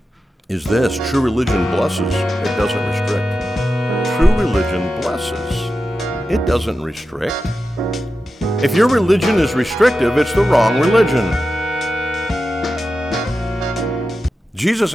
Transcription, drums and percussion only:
0.65 kick soft
0.65 open hi-hat soft
1.14 closed hi-hat medium
1.47 kick medium
1.47 ride medium
2.11 closed hi-hat medium
2.28 snare soft
2.44 snare soft
2.44 open hi-hat soft
2.60 kick soft
2.60 open hi-hat soft
3.07 closed hi-hat medium
3.41 open hi-hat soft
3.56 kick soft
3.56 open hi-hat soft
4.05 closed hi-hat soft
4.38 open hi-hat soft
4.53 kick soft
4.53 open hi-hat soft
5.02 closed hi-hat medium
5.35 open hi-hat soft
5.51 kick soft
5.51 open hi-hat soft
5.99 closed hi-hat medium
6.48 kick soft
6.48 open hi-hat soft
6.97 closed hi-hat medium
7.30 open hi-hat soft
7.45 kick soft
7.45 open hi-hat soft
7.93 closed hi-hat medium
8.26 open hi-hat soft
8.41 kick soft
8.41 open hi-hat soft
8.57 snare soft
8.73 snare soft
8.89 closed hi-hat medium
9.22 snare medium
9.22 ride medium
9.86 closed hi-hat medium
10.19 open hi-hat soft
10.34 kick soft
10.34 open hi-hat soft
10.83 closed hi-hat medium
11.16 open hi-hat soft
11.32 kick soft
11.32 open hi-hat soft
11.81 closed hi-hat medium
12.14 open hi-hat soft
12.30 kick soft
12.30 open hi-hat soft
12.63 snare medium
12.78 closed hi-hat medium
13.11 snare medium
13.11 open hi-hat soft
13.27 kick soft
13.27 open hi-hat soft
13.76 closed hi-hat medium
14.09 open hi-hat soft
14.24 kick soft
14.24 open hi-hat soft

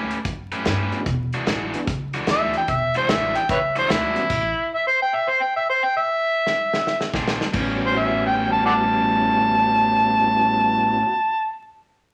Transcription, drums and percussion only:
0.11 closed hi-hat medium
0.25 kick loud
0.25 closed hi-hat medium
0.52 closed hi-hat medium
0.65 snare loud
0.65 closed hi-hat medium
0.92 closed hi-hat medium
1.06 kick loud
1.06 closed hi-hat medium
1.33 closed hi-hat medium
1.47 snare medium
1.47 closed hi-hat medium
1.74 closed hi-hat medium
1.87 kick loud
1.87 snare soft
1.87 closed hi-hat medium
2.13 closed hi-hat medium
2.27 snare medium
2.27 closed hi-hat medium
2.53 closed hi-hat medium
2.68 kick medium
2.68 closed hi-hat medium
2.94 closed hi-hat medium
3.09 snare loud
3.09 closed hi-hat medium
3.35 closed hi-hat medium
3.49 kick loud
3.49 closed hi-hat medium
3.76 closed hi-hat medium
3.90 snare loud
3.90 closed hi-hat medium
4.16 closed hi-hat medium
4.30 kick loud
4.30 closed hi-hat medium
4.30 crash medium
6.47 snare medium
6.73 snare medium
6.87 snare medium
7.01 snare medium
7.14 kick medium
7.14 snare medium
7.28 snare medium
7.41 snare medium
7.53 kick medium
7.53 crash medium

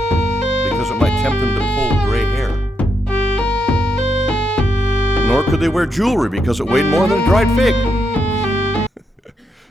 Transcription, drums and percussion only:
0.11 tombak dum medium
0.11 frame drum medium
0.71 tombak tek medium
0.71 frame drum medium
1.00 tombak dum medium
1.00 frame drum medium
1.31 tombak ka soft
1.60 tombak tek medium
1.60 frame drum medium
1.90 tombak dum medium
1.90 frame drum medium
2.49 tombak tek medium
2.49 frame drum medium
2.79 frame drum medium
2.79 tombak dum medium
3.09 tombak ka soft
3.39 tombak tek medium
3.39 frame drum medium
3.68 frame drum medium
3.68 tombak dum medium
4.28 tombak tek medium
4.28 frame drum medium
4.58 frame drum medium
4.58 tombak dum medium
5.17 tombak tek medium
5.17 frame drum medium
5.47 tombak dum medium
5.47 frame drum medium
5.77 tombak tek soft
5.92 tombak ka medium
6.07 tombak tek medium
6.07 frame drum medium
6.21 tombak ka medium
6.37 tombak dum medium
6.37 frame drum medium
6.96 tombak tek medium
6.96 frame drum medium
7.26 tombak dum medium
7.26 frame drum medium
7.86 tombak tek medium
7.86 frame drum medium
8.16 tombak dum medium
8.16 frame drum medium
8.45 tombak ka soft
8.75 tombak tek medium
8.75 frame drum medium

